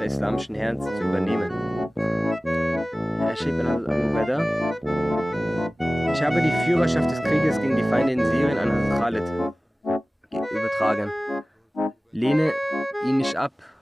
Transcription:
0.05 0.36 C#2 loud
0.30 0.41 G#3 medium
0.30 0.41 C#4 medium
0.30 0.40 F#4 medium
0.53 0.84 C#2 medium
0.79 0.89 G#3 medium
0.79 0.89 C#4 soft
0.79 0.89 F4 medium
0.86 1.01 G#2 medium
0.86 1.02 B4 medium
1.01 1.32 F#2 medium
1.01 1.25 F#2 medium
1.01 1.25 A4 medium
1.27 1.48 F2 medium
1.27 1.37 A3 medium
1.27 1.37 C#4 medium
1.27 1.37 F#4 medium
1.27 1.47 G#4 medium
1.49 1.80 A#1 medium
1.49 1.83 C#2 medium
1.49 1.83 F#4 medium
1.76 1.85 A3 medium
1.76 1.85 C#4 soft
1.76 1.85 F#4 medium
1.96 2.28 A1 loud
1.96 2.31 C#5 medium
2.24 2.34 A3 medium
2.24 2.33 C#4 medium
2.24 2.33 E4 medium
2.31 2.38 E5 medium
2.44 2.75 E2 medium
2.44 2.75 C#5 loud
2.72 2.82 A3 medium
2.72 2.82 C#4 soft
2.72 2.82 E4 medium
2.77 2.93 B4 medium
2.92 3.24 A1 medium
2.92 3.23 A4 medium
3.19 3.29 A3 medium
3.19 3.29 C#4 medium
3.19 3.29 E4 medium
3.25 3.41 A4 medium
3.40 3.71 E2 medium
3.40 3.74 B4 medium
3.66 3.76 A3 medium
3.66 3.76 C#4 soft
3.66 3.76 E4 medium
3.87 4.18 D2 loud
3.87 4.19 D5 medium
4.13 4.23 A3 medium
4.13 4.23 D4 medium
4.13 4.24 F4 medium
4.21 4.28 F5 medium
4.34 4.66 A1 medium
4.38 4.70 D5 loud
4.60 4.71 A3 medium
4.60 4.71 D4 medium
4.60 4.71 F4 medium
4.71 4.77 B4 medium
4.82 5.13 D2 medium
4.82 5.14 F2 medium
4.86 5.15 A4 medium
5.09 5.19 A3 medium
5.09 5.19 D4 medium
5.09 5.20 F4 medium
5.16 5.31 F2 medium
5.16 5.32 A4 medium
5.31 5.62 A1 medium
5.31 5.67 F2 medium
5.31 5.66 B4 loud
5.57 5.67 A3 medium
5.57 5.67 D4 medium
5.57 5.67 F4 medium
5.80 6.11 E2 medium
5.80 6.04 B2 medium
5.80 6.06 F#5 medium
6.04 6.26 C#3 medium
6.04 6.15 G#3 medium
6.04 6.15 B3 medium
6.04 6.15 E4 medium
6.04 6.29 E5 loud
6.27 6.58 B1 medium
6.27 6.72 B2 medium
6.27 6.78 F#5 loud
6.51 6.62 G#3 medium
6.51 6.62 B3 medium
6.51 6.62 E4 medium
6.75 7.05 E2 loud
6.75 7.20 B2 medium
6.75 7.25 E5 medium
7.00 7.10 G#3 medium
7.00 7.10 B3 medium
7.00 7.10 E4 medium
7.22 7.53 B1 medium
7.22 7.46 G#2 medium
7.22 7.50 C#5 loud
7.47 7.68 G#2 medium
7.47 7.58 G#3 medium
7.47 7.57 B3 medium
7.47 7.58 E4 medium
7.47 7.69 B4 medium
7.69 8.00 A1 loud
7.69 7.99 A2 medium
7.69 8.02 C#5 medium
7.95 8.05 A3 medium
7.95 8.05 C#4 medium
7.95 8.05 E4 medium
8.01 8.08 C#3 medium
8.01 8.08 E5 medium
8.16 8.47 E2 loud
8.16 8.47 A2 medium
8.16 8.47 C#5 loud
8.42 8.52 A3 medium
8.42 8.52 C#4 medium
8.42 8.52 E4 medium
8.49 8.63 G#2 medium
8.49 8.64 B4 medium
8.64 8.95 C#2 loud
8.64 8.94 G#2 medium
8.64 8.97 C#5 medium
8.90 9.00 G#3 medium
8.90 9.00 C#4 medium
8.90 9.00 F4 medium
8.97 9.04 G#2 medium
8.97 9.04 B4 medium
9.11 9.42 F2 medium
9.11 9.46 F2 medium
9.11 9.46 A4 medium
9.38 9.48 G#3 medium
9.38 9.48 C#4 medium
9.38 9.48 F4 medium
9.86 9.96 A3 medium
9.86 9.96 C#4 medium
9.86 9.96 F#4 medium
10.33 10.43 A3 medium
10.33 10.43 C#4 medium
10.33 10.44 F#4 medium
10.43 10.57 B4 medium
10.55 11.04 C#5 medium
10.81 10.91 G#3 medium
10.81 10.91 C#4 medium
10.81 10.91 F4 medium
11.05 11.38 G#4 medium
11.29 11.39 G#3 medium
11.29 11.39 C#4 medium
11.29 11.39 F4 medium
11.77 11.86 G#3 medium
11.77 11.86 C4 medium
11.77 11.87 D#4 medium
12.23 12.34 G#3 medium
12.23 12.34 C4 medium
12.23 12.34 D#4 medium
12.30 12.47 C5 medium
12.45 12.90 C#5 medium
12.72 12.82 G#3 medium
12.72 12.82 C#4 medium
12.72 12.82 F4 medium
12.94 13.18 G#4 medium
13.20 13.30 G#3 medium
13.20 13.30 C#4 soft
13.20 13.30 F4 medium
13.24 13.32 C#5 medium

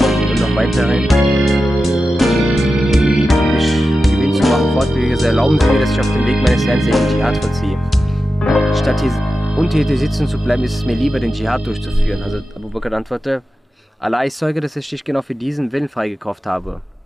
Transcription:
0.00 0.34 G#1 medium
0.00 1.06 G#2 medium
0.00 1.06 F#3 soft
0.00 0.81 G#3 medium
0.00 1.06 A#3 soft
0.00 1.07 C4 medium
0.00 0.82 D#4 medium
0.00 1.06 D#4 medium
0.00 0.82 F#4 medium
0.00 1.10 G#4 medium
0.00 0.83 C5 medium
0.00 snare medium
0.37 0.71 A#1 medium
0.37 closed hi-hat soft
0.73 1.07 C2 medium
0.73 closed hi-hat medium
1.09 1.79 C#2 medium
1.09 2.16 C#3 medium
1.09 1.58 F3 soft
1.09 1.91 G#3 medium
1.09 1.59 G#3 soft
1.09 1.92 C#4 medium
1.09 1.59 C#4 soft
1.09 2.16 F4 medium
1.09 1.93 F4 medium
1.09 2.16 G#4 medium
1.09 2.24 C5 medium
1.09 1.93 C#5 medium
1.09 kick medium
1.09 closed hi-hat medium
1.48 closed hi-hat soft
1.84 2.17 F2 medium
1.84 closed hi-hat medium
2.19 2.54 A#1 medium
2.19 3.26 A#2 medium
2.19 3.25 D3 soft
2.19 3.01 G#3 medium
2.19 3.26 G#3 soft
2.19 3.26 C4 soft
2.19 3.02 D4 medium
2.19 3.26 D4 medium
2.19 3.26 F4 medium
2.19 3.02 F4 medium
2.19 2.99 A#4 medium
2.19 3.03 A#4 medium
2.19 snare medium
2.19 closed hi-hat medium
2.57 2.90 C2 medium
2.57 closed hi-hat soft
2.93 3.27 D2 medium
2.93 kick medium
2.93 closed hi-hat medium
3.29 4.00 D#2 medium
3.29 4.38 D#3 medium
3.29 3.79 D#3 soft
3.29 4.12 G3 medium
3.29 3.79 G3 soft
3.29 4.13 A#3 medium
3.29 4.39 A#3 medium
3.29 4.13 D#4 medium
3.29 4.39 D#4 medium
3.29 4.14 A#4 medium
3.29 kick medium
3.29 closed hi-hat medium
3.33 4.39 G4 medium
3.68 closed hi-hat soft
4.04 4.39 G2 medium
4.04 kick medium
4.04 closed hi-hat medium
4.36 4.42 C5 medium
4.40 4.77 D#2 medium
4.40 5.28 G3 medium
4.40 5.29 A#3 medium
4.40 5.29 D#4 soft
4.40 4.49 A4 medium
4.40 snare medium
4.40 closed hi-hat medium
4.45 5.58 D#4 medium
4.45 5.58 G4 medium
4.45 5.66 A#4 medium
4.50 5.33 A#4 medium
4.80 5.16 F1 medium
4.80 closed hi-hat soft
5.19 5.57 G1 medium
5.19 closed hi-hat medium
5.59 6.43 G#1 medium
5.59 6.89 G#2 medium
5.59 6.92 D#3 soft
5.59 6.57 G#3 medium
5.59 6.93 G#3 soft
5.59 6.58 C4 medium
5.59 6.93 C4 soft
5.59 6.58 D#4 medium
5.59 7.39 D#4 soft
5.59 5.69 B4 medium
5.59 kick medium
5.59 closed hi-hat medium
5.65 7.39 G#4 medium
5.69 6.62 C5 medium
6.03 closed hi-hat soft
6.47 6.89 C2 medium
6.47 kick medium
6.47 closed hi-hat medium
6.91 7.38 G#1 medium
6.91 7.37 D#3 soft
6.91 8.05 G#3 medium
6.91 7.38 G#3 soft
6.91 8.05 C4 medium
6.91 7.38 C4 soft
6.91 8.06 D#4 medium
6.91 8.06 C5 medium
6.91 snare medium
6.91 closed hi-hat medium
7.42 7.89 F1 medium
7.42 closed hi-hat soft
7.92 8.44 G1 medium
7.92 kick medium
7.92 closed hi-hat medium
8.41 12.32 G#3 medium
8.46 12.39 G#1 medium
8.46 12.37 C4 medium
8.46 12.40 C4 medium
8.46 12.40 D#4 soft
8.46 12.40 G#4 soft
8.46 12.40 D#5 medium
8.51 12.41 D#4 medium
8.55 12.46 C5 medium

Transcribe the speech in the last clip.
und noch weiterhin und mich Gewinn zu machen fortbewege, so erlauben Sie mir, dass ich auf dem Weg meines Herrn den Dschihad vollziehe. Statt hier untätig sitzen zu bleiben, ist es mir lieber, den Dschihad durchzuführen. Also Abu Bakr antwortete, Allah ist Zeuge, dass ich dich genau für diesen Willen freigekauft habe.